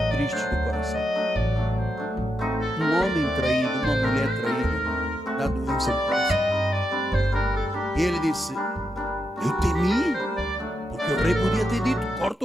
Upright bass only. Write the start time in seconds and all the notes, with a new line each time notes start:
Already playing: A1
0.52 D2
1.35 A1
2.17 A1
3.01 D#2
3.83 A1
4.64 D#2
5.46 C2
6.30 G2
7.12 G1
7.95 D2
8.76 G1
9.58 D2
10.38 D2
11.19 A1
11.99 C2